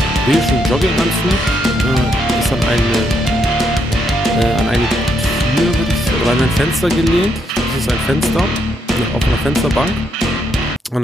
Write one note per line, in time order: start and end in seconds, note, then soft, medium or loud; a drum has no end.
0.00 0.15 D1 medium
0.00 0.15 D2 loud
0.00 0.15 A2 loud
0.00 0.15 D3 loud
0.00 0.29 A5 loud
0.00 ride loud
0.15 0.31 G1 loud
0.15 0.30 G2 medium
0.15 0.31 D3 loud
0.15 0.32 G3 loud
0.15 kick loud
0.15 ride medium
0.30 0.48 D1 medium
0.30 0.44 D2 medium
0.30 0.45 A2 medium
0.30 0.62 F5 loud
0.30 snare loud
0.30 ride loud
0.34 0.47 D2 medium
0.49 0.64 D1 medium
0.49 0.62 D2 medium
0.49 0.62 A2 medium
0.49 kick loud
0.49 ride medium
0.65 0.81 D1 medium
0.65 0.78 D2 medium
0.65 0.79 A2 medium
0.65 1.11 A4 medium
0.65 kick loud
0.65 ride loud
0.81 0.97 D1 loud
0.81 0.97 D2 medium
0.81 0.96 A2 medium
0.81 0.97 D3 loud
0.81 kick loud
0.81 ride medium
0.85 1.00 A2 medium
0.97 1.29 A1 medium
0.97 1.30 A2 medium
0.97 1.31 E3 loud
0.97 1.31 A3 medium
0.97 snare loud
0.97 ride medium
1.15 ride medium
1.28 1.46 D1 medium
1.28 1.47 D2 loud
1.28 1.47 A2 loud
1.28 1.46 D3 medium
1.28 1.44 D5 loud
1.28 kick loud
1.28 crash loud
1.44 1.63 G1 loud
1.44 1.63 G2 medium
1.44 1.63 D3 loud
1.44 1.96 F5 loud
1.44 kick medium
1.44 ride medium
1.48 1.64 G3 loud
1.63 1.79 D1 medium
1.63 1.77 D2 medium
1.63 1.77 A2 medium
1.63 snare loud
1.63 ride loud
1.80 1.95 D1 medium
1.80 1.94 D2 medium
1.80 1.94 A2 medium
1.80 kick loud
1.80 ride medium
1.95 2.12 D1 medium
1.95 2.10 D2 medium
1.95 2.10 A2 medium
1.95 2.18 G5 medium
1.95 kick medium
1.95 ride loud
2.12 2.44 D1 loud
2.12 2.45 D2 medium
2.12 2.45 A2 medium
2.12 2.45 D3 loud
2.12 kick loud
2.12 ride medium
2.20 2.42 F5 medium
2.29 snare loud
2.29 ride medium
2.42 2.61 D1 medium
2.42 2.59 D2 medium
2.42 2.59 A2 medium
2.42 2.58 D5 medium
2.42 kick loud
2.42 ride medium
2.59 2.78 D1 medium
2.59 2.78 D2 medium
2.59 2.79 A2 medium
2.59 2.91 D5 medium
2.59 kick loud
2.59 ride loud
2.64 2.78 D3 loud
2.78 2.94 G1 loud
2.78 2.95 G2 medium
2.78 2.95 D3 medium
2.78 2.95 G3 loud
2.78 kick loud
2.78 ride medium
2.93 3.10 D1 medium
2.93 3.09 D2 medium
2.93 3.09 A2 medium
2.93 3.26 D5 loud
2.93 snare loud
2.93 ride loud
3.11 3.27 D1 medium
3.11 3.25 D2 medium
3.11 3.25 A2 medium
3.11 kick medium
3.11 ride medium
3.26 3.43 D1 medium
3.26 3.41 D2 medium
3.26 3.41 A2 medium
3.26 3.73 F5 medium
3.26 kick medium
3.26 ride loud
3.44 3.75 D1 loud
3.44 3.77 D2 medium
3.44 3.77 A2 loud
3.44 3.77 D3 medium
3.44 kick loud
3.44 ride medium
3.59 snare loud
3.59 ride medium
3.77 3.92 D1 medium
3.77 3.91 D2 medium
3.77 3.91 A2 medium
3.77 kick loud
3.77 ride medium
3.92 4.08 D1 loud
3.92 4.08 D2 loud
3.92 4.09 A2 loud
3.92 4.08 D3 loud
3.92 4.08 D5 loud
3.92 kick loud
3.92 ride loud
4.09 4.25 G1 loud
4.09 4.25 G2 loud
4.09 4.26 D3 medium
4.09 4.26 G3 loud
4.09 4.60 F5 loud
4.09 kick loud
4.09 ride medium
4.25 4.41 D1 medium
4.25 4.40 D2 medium
4.25 4.40 A2 medium
4.25 snare loud
4.25 ride loud
4.41 4.58 D1 medium
4.41 4.56 D2 medium
4.41 4.56 A2 medium
4.41 kick loud
4.41 ride medium
4.58 4.75 D1 medium
4.58 4.72 D2 medium
4.58 4.72 A2 medium
4.58 4.82 G5 medium
4.58 kick medium
4.58 ride medium
4.74 5.06 D1 medium
4.74 5.07 D2 medium
4.74 5.07 A2 medium
4.74 5.08 D3 medium
4.74 kick loud
4.74 ride medium
4.83 4.92 A5 loud
4.90 6.20 D5 medium
4.90 snare loud
4.90 ride medium
5.07 5.24 D1 medium
5.07 5.22 D2 medium
5.07 5.22 A2 medium
5.07 kick loud
5.07 ride medium
5.23 5.40 D1 loud
5.23 5.40 D2 loud
5.23 5.40 A2 loud
5.23 5.40 D3 loud
5.23 kick loud
5.23 ride loud
5.40 5.57 G1 medium
5.40 5.56 G2 medium
5.40 5.56 D3 loud
5.40 5.58 G3 medium
5.40 kick loud
5.40 ride medium
5.57 5.73 D1 medium
5.57 5.71 D2 medium
5.57 5.71 A2 medium
5.57 snare loud
5.57 ride loud
5.73 5.90 D1 medium
5.73 5.88 D2 medium
5.73 5.88 A2 medium
5.73 kick medium
5.73 ride medium
5.90 6.06 D1 medium
5.90 6.04 D2 medium
5.90 6.04 A2 medium
5.90 kick loud
5.90 ride loud
6.06 6.23 D1 medium
6.06 6.22 D2 medium
6.06 6.21 A2 medium
6.06 6.23 D3 medium
6.06 kick loud
6.06 ride medium
6.22 6.55 A1 medium
6.22 6.56 A2 medium
6.22 6.56 E3 medium
6.22 6.56 A3 medium
6.22 snare medium
6.39 floor tom medium
6.56 6.73 D1 medium
6.56 6.72 D2 medium
6.56 6.72 A2 medium
6.56 6.74 D3 medium
6.56 kick loud
6.56 ride bell medium
6.73 6.90 D1 medium
6.73 6.87 D2 medium
6.73 6.87 A2 medium
6.90 7.06 D1 medium
6.90 7.03 D2 medium
6.90 7.04 A2 medium
6.90 snare loud
6.90 ride bell medium
7.07 7.22 D#1 medium
7.07 7.23 D#2 medium
7.07 7.23 A#2 medium
7.07 7.24 D#3 loud
7.07 kick loud
7.23 7.39 D1 medium
7.23 7.37 D2 medium
7.23 7.38 A2 medium
7.23 ride bell medium
7.56 7.72 F1 medium
7.56 7.73 F2 medium
7.56 7.73 C3 medium
7.56 7.74 F3 loud
7.56 snare loud
7.56 ride bell medium
7.73 7.89 D1 medium
7.73 7.88 D2 medium
7.73 7.88 A2 medium
7.89 8.05 D1 medium
7.89 8.08 D2 loud
7.89 kick loud
7.89 ride bell medium
7.93 8.08 A2 loud
7.93 8.08 D3 loud
8.07 8.22 D1 medium
8.07 8.21 D2 medium
8.07 8.21 A2 medium
8.22 8.38 D1 medium
8.22 8.37 D2 medium
8.22 8.37 A2 medium
8.22 snare loud
8.22 ride bell medium
8.39 8.55 D#1 loud
8.39 8.57 D#2 medium
8.39 8.57 A#2 loud
8.39 8.57 D#3 loud
8.39 kick loud
8.56 8.72 D1 medium
8.56 8.70 D2 medium
8.56 8.70 A2 medium
8.56 ride bell medium
8.88 9.05 F1 loud
8.88 9.05 F2 medium
8.88 9.06 C3 loud
8.88 9.06 F3 loud
8.88 snare loud
8.88 ride bell medium
9.06 9.21 D1 medium
9.06 9.19 D2 medium
9.06 9.19 A2 medium
9.21 9.38 D1 medium
9.21 9.38 D2 loud
9.21 9.38 A2 loud
9.21 9.38 D3 loud
9.21 kick loud
9.21 ride bell medium
9.40 9.55 D1 medium
9.40 9.53 D2 medium
9.40 9.53 A2 medium
9.55 9.71 D1 medium
9.55 9.69 D2 medium
9.55 9.70 A2 medium
9.55 snare loud
9.55 ride bell medium
9.71 9.87 D#1 medium
9.71 9.88 D#2 loud
9.71 9.89 A#2 loud
9.71 9.89 D#3 loud
9.71 kick loud
9.87 10.04 D1 medium
9.87 10.03 D2 medium
9.87 10.03 A2 medium
9.87 ride bell medium
10.21 10.37 F1 medium
10.21 10.38 F2 medium
10.21 10.39 C3 medium
10.21 10.39 F3 loud
10.21 snare medium
10.21 ride bell medium
10.39 10.54 D1 medium
10.39 10.53 D2 medium
10.39 10.52 A2 medium
10.54 10.70 D1 loud
10.54 10.72 D2 medium
10.54 10.72 A2 loud
10.54 kick loud
10.54 ride bell medium
10.59 10.73 D3 loud
10.71 10.76 D1 medium
10.71 10.76 D2 medium
10.71 10.76 A2 medium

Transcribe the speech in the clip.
beigen Jogginganzug, äh, ist an eine, äh, an eine Tür, würde ich oder an ein Fenster gelehnt. Ich glaube, das ist ein Fenster, ne, auf einer Fensterbank. An